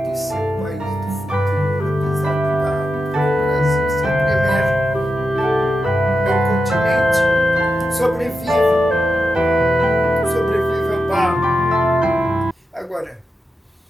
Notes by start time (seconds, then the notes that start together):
Already playing: C2 G2 G3 E4 G4 C5 E5 G5
0.06 B3
0.30 G2 A4 D5 F5 A5
0.57 G3
0.80 G2 A#4 D5 F5 A#5
1.07 G3
1.29 G2 B4 D5 G5 D6
1.34 B5
1.56 D3
1.80 A3 G4
2.03 B3
2.24 D4 B4 E5 G5 B5
2.49 B3
2.71 D4
2.94 B3
3.14 D3 A4 B4 D5 F#5 A5
3.37 A3
3.60 D3
3.81 A3
4.03 C2 G4 C5 E5 G5
4.27 G2
4.48 G3 B4 E5 B5
4.52 G5
4.72 C4
4.94 E4 G4
5.17 C4
5.35 E4 A4 A5
5.40 D5 F#5
5.62 C4
5.83 G2 B4 E5 B5
5.87 G5
6.07 G3
6.25 G2 C5 F#5 C6
6.31 A5
6.50 G3
6.70 A1 C5 E5 A5 C6 E6
6.92 E2
7.14 A3
7.36 C4
7.55 E4 C5 F5 C6
7.60 A5
7.80 C4
8.03 E4
8.26 C4
8.46 E2 A4 D5 F5 A5
8.71 A3
8.91 E2 C5
9.14 A3
9.35 E2 G4 B4 C5 E5 G5
9.59 B2
9.79 A3 B4 E5 G5 B5
10.04 D4
10.23 E4 G4
10.48 D4
10.69 E4
10.91 D4
11.11 F2 F4 C5 F5 C6
11.16 A5
11.36 C3
11.42 D5 G5 B5 D6
11.58 A3
11.71 E5 A5 C6 E6
11.81 C4
12.02 C2 E4 G5 C6 E6 G6
12.25 G2
12.47 G3